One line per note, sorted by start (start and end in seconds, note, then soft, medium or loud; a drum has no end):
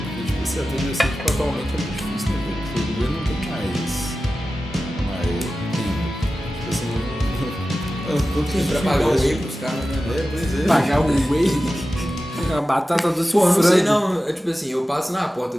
0.00 0.12 A#1 loud
0.00 0.29 F#2 loud
0.00 0.30 C#3 loud
0.04 0.29 F#2 medium
0.04 0.29 C#3 medium
0.04 0.28 F#3 medium
0.04 0.29 A#3 medium
0.04 0.29 C#4 medium
0.04 0.75 D#4 medium
0.04 0.30 F#4 medium
0.04 0.75 D#5 medium
0.28 0.69 C#2 loud
0.28 0.77 F#2 medium
0.28 0.77 C#3 medium
0.28 0.55 F#3 medium
0.28 0.54 A#3 medium
0.28 0.54 C#4 medium
0.28 0.53 F#4 medium
0.28 kick loud
0.28 crash medium
0.55 1.05 F#2 medium
0.55 1.05 C#3 medium
0.55 0.77 F#3 medium
0.55 0.78 A#3 medium
0.55 0.79 C#4 medium
0.55 0.80 F#4 medium
0.78 0.88 F#1 medium
0.78 1.01 F#2 medium
0.78 1.02 C#3 medium
0.78 1.05 F#3 medium
0.78 1.04 A#3 medium
0.78 1.03 C#4 medium
0.78 1.02 F#4 medium
0.78 snare loud
0.78 crash medium
1.02 1.13 D#1 loud
1.02 1.26 F#2 medium
1.02 1.27 C#3 loud
1.02 1.28 F#3 medium
1.02 1.28 A#3 medium
1.02 1.27 C#4 medium
1.02 1.27 F#4 medium
1.02 1.49 G#4 medium
1.02 1.49 G#5 loud
1.02 kick medium
1.27 1.48 C#1 medium
1.27 1.75 C#2 medium
1.27 1.76 G#2 medium
1.27 1.53 C#3 loud
1.27 1.52 G#3 loud
1.27 1.52 E4 loud
1.27 kick loud
1.27 crash medium
1.52 1.76 C#3 medium
1.52 1.77 G#3 medium
1.52 1.78 E4 medium
1.52 1.99 G#4 medium
1.52 2.01 G#5 loud
1.64 1.75 C#2 medium
1.76 2.26 C#2 loud
1.76 2.24 G#2 medium
1.76 2.01 C#3 loud
1.76 2.01 G#3 loud
1.76 2.00 E4 loud
1.76 snare loud
1.76 crash medium
1.88 2.09 E1 medium
1.88 snare soft
2.00 2.25 C#2 medium
2.00 2.25 G#2 medium
2.00 2.24 C#3 medium
2.00 2.26 G#3 medium
2.00 2.27 E4 medium
2.00 2.25 F#4 medium
2.00 2.25 F#5 medium
2.25 2.67 G#1 medium
2.25 2.74 C#2 medium
2.25 2.50 G#2 medium
2.25 2.50 C#3 medium
2.25 2.49 G#3 medium
2.25 2.73 E4 medium
2.25 2.49 E4 medium
2.25 2.72 E5 medium
2.25 kick loud
2.25 crash medium
2.49 3.01 C#2 medium
2.49 2.74 G#2 medium
2.49 2.75 C#3 medium
2.49 2.76 G#3 medium
2.49 2.77 E4 medium
2.64 snare soft
2.75 2.86 C#1 medium
2.75 2.99 C#2 medium
2.75 3.24 G#2 medium
2.75 3.01 C#3 medium
2.75 3.00 G#3 medium
2.75 2.98 E4 medium
2.75 2.99 E4 medium
2.75 3.01 E5 medium
2.75 snare loud
2.75 crash medium
3.00 3.11 D#1 loud
3.00 3.24 C#2 medium
3.00 3.24 G#2 loud
3.00 3.25 C#3 medium
3.00 3.25 G#3 medium
3.00 3.26 E4 medium
3.00 4.45 G4 medium
3.00 4.45 G5 medium
3.00 kick medium
3.24 3.46 E1 loud
3.24 3.73 E2 loud
3.24 3.74 B2 loud
3.24 3.53 E3 loud
3.24 3.51 G3 loud
3.24 3.50 B3 loud
3.24 3.50 E4 loud
3.24 kick loud
3.24 crash medium
3.50 3.75 E3 medium
3.50 3.74 G3 medium
3.50 3.75 B3 medium
3.50 3.76 E4 medium
3.63 3.73 E2 medium
3.74 4.24 E2 medium
3.74 4.24 B2 medium
3.74 4.01 E3 medium
3.74 3.99 G3 loud
3.74 3.99 B3 loud
3.74 3.99 E4 loud
3.74 snare loud
3.74 crash medium
3.88 4.08 G1 loud
3.88 snare soft
3.99 4.23 E2 medium
3.99 4.24 B2 medium
3.99 4.22 E3 medium
3.99 4.23 G3 medium
3.99 4.24 B3 medium
3.99 4.25 E4 medium
4.23 4.64 B1 loud
4.23 4.73 E2 medium
4.23 4.73 B2 medium
4.23 4.48 E3 medium
4.23 4.48 G3 medium
4.23 4.47 B3 medium
4.23 4.46 E4 medium
4.23 kick loud
4.23 crash medium
4.47 4.99 E2 medium
4.47 4.99 B2 medium
4.47 4.71 E3 medium
4.47 4.72 G3 medium
4.47 4.73 B3 medium
4.47 4.74 E4 medium
4.72 4.84 E1 medium
4.72 4.97 E2 medium
4.72 4.97 B2 loud
4.72 4.99 E3 medium
4.72 4.98 G3 medium
4.72 4.97 B3 medium
4.72 4.96 E4 medium
4.72 snare loud
4.72 crash medium
4.97 5.09 E1 loud
4.97 5.22 E2 medium
4.97 5.22 B2 loud
4.97 5.22 E3 medium
4.97 5.22 G3 medium
4.97 5.22 B3 medium
4.97 5.45 B3 medium
4.97 5.21 E4 medium
4.97 5.50 B4 medium
4.97 kick medium
5.22 5.44 A1 loud
5.22 5.71 A2 loud
5.22 5.71 E3 loud
5.22 5.48 A3 loud
5.22 5.48 C#4 loud
5.22 5.47 E4 loud
5.22 5.46 A4 loud
5.22 kick loud
5.22 crash medium
5.47 5.72 A3 medium
5.47 5.71 C#4 medium
5.47 5.73 C#4 medium
5.47 5.73 E4 medium
5.47 5.74 A4 medium
5.47 5.71 C#5 medium
5.61 5.71 A2 medium
5.72 6.22 A2 loud
5.72 6.22 E3 medium
5.72 5.98 A3 loud
5.72 5.98 C#4 loud
5.72 6.19 E4 medium
5.72 5.96 E4 loud
5.72 5.95 A4 loud
5.72 6.24 E5 loud
5.72 snare loud
5.72 crash medium
5.86 6.06 C#2 medium
5.86 snare soft
5.97 6.21 A2 medium
5.97 6.22 E3 medium
5.97 6.20 A3 medium
5.97 6.21 C#4 medium
5.97 6.21 E4 medium
5.97 6.22 A4 medium
6.21 6.63 E1 loud
6.21 6.71 A2 loud
6.21 6.71 E3 medium
6.21 6.46 A3 medium
6.21 6.46 C#4 medium
6.21 6.45 E4 medium
6.21 6.92 G#4 medium
6.21 6.45 A4 medium
6.21 6.96 G#5 loud
6.21 kick loud
6.21 crash medium
6.46 6.97 A2 medium
6.46 6.97 E3 medium
6.46 6.68 A3 medium
6.46 6.70 C#4 medium
6.46 6.70 E4 medium
6.46 6.71 A4 medium
6.60 snare soft
6.70 6.82 A1 loud
6.70 6.96 A2 medium
6.70 6.96 E3 medium
6.70 6.96 A3 medium
6.70 6.96 C#4 medium
6.70 6.95 E4 medium
6.70 6.94 A4 medium
6.70 snare loud
6.70 crash medium
6.95 7.06 G1 loud
6.95 7.20 A2 loud
6.95 7.20 E3 medium
6.95 7.20 A3 medium
6.95 7.21 C#4 medium
6.95 7.19 E4 medium
6.95 8.66 F#4 medium
6.95 7.19 A4 medium
6.95 8.66 F#5 loud
6.95 kick medium
7.20 7.41 F#1 loud
7.20 7.68 F#2 loud
7.20 7.68 C#3 loud
7.20 7.46 F#3 loud
7.20 7.46 A#3 loud
7.20 7.45 C#4 loud
7.20 7.44 F#4 loud
7.20 kick loud
7.20 crash medium
7.45 7.69 F#3 medium
7.45 7.70 A#3 medium
7.45 7.70 C#4 medium
7.45 7.71 F#4 medium
7.58 7.68 F#2 medium
7.69 8.19 F#2 loud
7.69 8.20 C#3 loud
7.69 7.96 F#3 loud
7.69 7.95 A#3 loud
7.69 7.94 C#4 loud
7.69 7.94 F#4 loud
7.69 snare loud
7.69 crash medium
7.82 8.03 A#1 loud
7.82 snare soft
7.95 8.19 F#2 medium
7.95 8.19 C#3 medium
7.95 8.17 F#3 medium
7.95 8.19 A#3 medium
7.95 8.19 C#4 medium
7.95 8.20 F#4 medium
8.18 8.60 C#2 loud
8.18 8.69 F#2 medium
8.18 8.69 C#3 loud
8.18 8.45 F#3 medium
8.18 8.44 A#3 medium
8.18 8.43 C#4 medium
8.18 8.43 F#4 medium
8.18 kick loud
8.18 crash medium
8.44 8.96 F#2 medium
8.44 8.95 C#3 medium
8.44 8.67 F#3 medium
8.44 8.68 A#3 medium
8.44 8.69 C#4 medium
8.44 8.70 F#4 loud
8.57 snare soft
8.68 8.79 F#1 loud
8.68 8.93 F#2 medium
8.68 8.93 C#3 medium
8.68 8.95 F#3 medium
8.68 8.94 A#3 medium
8.68 8.93 C#4 medium
8.68 8.92 F#4 medium
8.68 snare loud
8.68 crash medium
8.93 9.04 D#1 loud
8.93 9.18 F#2 medium
8.93 9.18 C#3 loud
8.93 9.19 F#3 medium
8.93 9.18 A#3 medium
8.93 9.18 C#4 medium
8.93 9.17 F#4 medium
8.93 kick medium
9.18 9.39 C#1 medium
9.18 9.42 C#2 medium
9.18 10.44 C#2 medium
9.18 9.43 G#2 loud
9.18 9.44 C#3 loud
9.18 kick loud
9.18 ride medium
9.42 9.67 C#2 medium
9.42 9.68 G#2 medium
9.42 10.42 C#3 medium
9.42 9.68 C#3 medium
9.42 ride medium
9.67 9.93 C#2 medium
9.67 9.93 G#2 medium
9.67 9.94 C#3 medium
9.67 10.17 G#3 medium
9.67 9.94 E5 medium
9.67 snare loud
9.67 ride medium
9.81 10.01 C#2 medium
9.93 10.17 C#2 medium
9.93 10.18 G#2 medium
9.93 10.19 C#3 medium
9.93 10.92 E4 medium
9.93 10.19 F#5 medium
9.93 kick medium
9.93 ride medium
10.06 10.37 C#2 medium
10.18 10.43 C#2 medium
10.18 10.43 G#2 medium
10.18 10.44 C#3 loud
10.18 10.67 G#3 medium
10.18 10.96 G#5 medium
10.18 ride medium
10.43 10.64 C#2 medium
10.43 10.67 C#2 medium
10.43 10.67 G#2 medium
10.43 11.19 C#3 medium
10.43 10.68 C#3 medium
10.43 kick medium
10.43 ride medium
10.68 10.92 C#2 medium
10.68 10.93 G#2 medium
10.68 10.93 C#3 loud
10.68 11.19 G#3 medium
10.68 snare loud
10.68 ride medium
10.92 11.13 C#1 medium
10.92 11.17 C#2 medium
10.92 11.17 G#2 medium
10.92 11.17 C#3 medium
10.92 11.18 E4 medium
10.92 11.72 B4 medium
10.92 kick medium
10.92 ride medium
11.17 11.69 B1 medium
11.17 11.42 B2 medium
11.17 12.43 B2 medium
11.17 11.43 F#3 medium
11.17 11.44 B3 loud
11.17 kick loud
11.17 ride medium
11.43 11.67 B2 medium
11.43 11.68 F#3 medium
11.43 11.69 B3 medium
11.43 12.42 D#4 medium
11.43 ride medium
11.67 11.91 B2 medium
11.67 11.92 F#3 medium
11.67 11.94 B3 medium
11.67 12.17 F#4 medium
11.67 11.95 D#5 medium
11.67 snare loud
11.67 ride medium
11.81 11.91 B1 medium
11.92 12.17 B2 medium
11.92 12.17 F#3 medium
11.92 12.18 B3 medium
11.92 12.59 B4 medium
11.92 12.59 C#5 medium
11.92 kick medium
11.92 ride medium
12.06 12.26 D#1 medium
12.17 12.42 B2 medium
12.17 12.42 F#3 medium
12.17 12.43 B3 medium
12.17 12.59 F#4 medium
12.17 ride medium
12.43 12.59 B2 medium
12.43 12.59 F#3 medium
12.43 12.59 B3 medium
12.43 12.59 D#4 medium
12.43 kick medium
12.43 ride medium